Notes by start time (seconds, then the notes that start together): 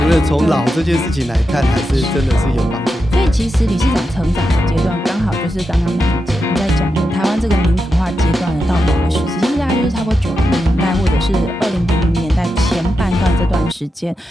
Already playing: C#2 F4 G#4
0.00 F#3 C#4
0.11 D#2 D#3 F#3 C#4 F4 G#4, kick, closed hi-hat
0.38 F#3 G#3 C#4 F4, muted clean electric guitar stroke, closed hi-hat
0.53 F#3 C#4 F4 G#4
0.66 C#4 F4, muted clean electric guitar stroke, snare, closed hi-hat
0.80 D#2 D#3, muted clean electric guitar stroke
0.93 F#3 C#4 F4 A#4, closed hi-hat
1.06 C#2, muted clean electric guitar stroke
1.20 D#3, muted clean electric guitar stroke, muted upright bass stroke, closed hi-hat
1.35 F#2, muted clean electric guitar stroke, kick, snare
1.48 F#3 G#3 C#4 F4, closed hi-hat
1.62 F#2 F#3 C#4 F4 G#4, kick, snare
1.76 C#4 F4, snare, closed hi-hat
1.89 D#3, muted clean electric guitar stroke, kick
2.02 F#3 C#4 F4 G#4, open hi-hat
2.16 F#1, muted clean electric guitar stroke, snare
2.30 G#1 G#2 D#3 F#3 C4 F4 A#4, kick, closed hi-hat
2.57 F#3 A#3 C4 F4, muted clean electric guitar stroke, closed hi-hat
2.71 F#3 C4 F4 A#4
2.86 C4 F4, muted clean electric guitar stroke, snare, closed hi-hat
2.98 A#1 G#2 D#3, muted clean electric guitar stroke
3.12 F#3 C4 F4 A#4, kick, closed hi-hat
3.26 G#1, muted clean electric guitar stroke, kick
3.39 G#2 D#3, muted clean electric guitar stroke, muted upright bass stroke, closed hi-hat
3.54 A#1, muted clean electric guitar stroke, kick, snare
3.67 F#3 A#3 C4 F4, closed hi-hat
3.80 G#1 F#3 C4 F4 C5, kick, snare
3.94 C4 F4, muted clean electric guitar stroke, snare, closed hi-hat
4.08 A#1 G#2 D#3, muted clean electric guitar stroke
4.22 F1 C4 F4, open hi-hat
4.35 F#1 F#3 C4 F4 A#4, snare
4.49 G#1 G#2 D#3 F#3 C4 F4 A#4, kick, closed hi-hat
4.77 F#3 A#3 C4 F4, muted clean electric guitar stroke, closed hi-hat
4.91 F#3 C4 F4 A#4
5.03 C4 F4, muted clean electric guitar stroke, snare, closed hi-hat
5.18 G#1 G#2 D#3, muted clean electric guitar stroke
5.31 F#3 C4 F4 C5, closed hi-hat
5.45 F#1, muted clean electric guitar stroke
5.58 G#2 D#3, muted clean electric guitar stroke, muted upright bass stroke, closed hi-hat
5.73 A#1, muted clean electric guitar stroke, kick, snare
5.86 F#3 A#3 C4 F4, closed hi-hat
6.00 A#1 F#3 C4 F4 A#4, kick, snare
6.13 C4 F4
6.27 G#2 D#3, muted clean electric guitar stroke, snare
6.41 F#3 C4 F4 A#4
6.55 C#2, muted clean electric guitar stroke, snare
6.68 D#2 D#3 F#3 C#4 F4 G#4, kick, closed hi-hat
6.82 muted clean electric guitar stroke
6.96 F#3 G#3 C#4 F4, muted clean electric guitar stroke, closed hi-hat
7.10 F#3 C#4 F4 G#4
7.23 C#4 F4, muted clean electric guitar stroke, snare, closed hi-hat
7.37 C#2 D#3, muted clean electric guitar stroke
7.50 F#3 G#3 C#4 F4 G#4, kick, closed hi-hat
7.64 A#1 F#3, muted clean electric guitar stroke, kick
7.77 D#3 A#3, muted upright bass stroke, muted clean electric guitar stroke, closed hi-hat
7.91 C#2, muted clean electric guitar stroke, kick, snare
8.06 F#3 G#3 C#4 F4, closed hi-hat
8.18 A#1 F#3 G#3 C#4 F4 A#4, kick, snare
8.32 C#4 F4, muted clean electric guitar stroke, snare, closed hi-hat
8.47 C#2 D#3 A#3, muted clean electric guitar stroke
8.60 C2 F#3 C#4 F4, open hi-hat
8.73 C#2 F#3 C#4 F4 G#4, snare
8.87 D#2 D#3 F#3 C#4 F4 G#4, kick, closed hi-hat
9.02 muted clean electric guitar stroke
9.13 F#3 G#3 C#4 F4, muted clean electric guitar stroke, closed hi-hat
9.27 F#3 C#4 F4 G#4
9.41 C#4 F4, muted clean electric guitar stroke, snare, closed hi-hat
9.55 D#2 D#3, muted clean electric guitar stroke
9.69 F#3 G#3 C#4 F4 A#4, closed hi-hat
9.82 C#2 F#3, muted clean electric guitar stroke
9.96 D#3 A#3, muted clean electric guitar stroke, muted upright bass stroke, closed hi-hat
10.09 F#2, muted clean electric guitar stroke, kick, snare
10.24 F#3 G#3 C#4 F4, closed hi-hat
10.36 F#2 F#3 G#3 C#4 F4 G#4, kick, snare
10.52 D#3, muted clean electric guitar stroke, snare, closed hi-hat
10.64 D#3 A#3, muted clean electric guitar stroke, kick
10.78 F#3 G#3 C#4 F4 G#4, open hi-hat
10.92 F#1 C#4 F4, muted clean electric guitar stroke, snare
11.05 G#1 G#2 D#3 F#3 G#3 C4 F4 A#4, kick, closed hi-hat
11.21 muted clean electric guitar stroke
11.33 F#3 A#3 C4 F4, muted clean electric guitar stroke, closed hi-hat
11.47 F#3 C4 F4 A#4
11.60 C4 F4, muted clean electric guitar stroke, snare, closed hi-hat
11.75 A#1 G#2 D#3, muted clean electric guitar stroke
11.88 F#3 G#3 C4 F4 A#4, kick, closed hi-hat
12.02 G#1 F#3, muted clean electric guitar stroke, kick
12.15 G#2 D#3 A#3, muted upright bass stroke, muted clean electric guitar stroke, closed hi-hat
12.30 A#1, muted clean electric guitar stroke, kick, snare
12.44 F#3 A#3 C4 F4, closed hi-hat
12.57 G#1 F#3 G#3 C4 F4 C5, kick, snare
12.70 C4 F4, muted clean electric guitar stroke, snare, closed hi-hat
12.84 A#1 G#2 D#3 A#3, muted clean electric guitar stroke
12.98 F1 F#3 C4 F4, open hi-hat
13.11 F#1 F#3 C4 F4 A#4, snare
13.25 G#1 G#2 D#3 F#3 G#3 C4 F4 A#4, kick, closed hi-hat
13.41 muted clean electric guitar stroke
13.53 F#3 A#3 C4 F4, muted clean electric guitar stroke, closed hi-hat
13.66 F#3 C4 F4 A#4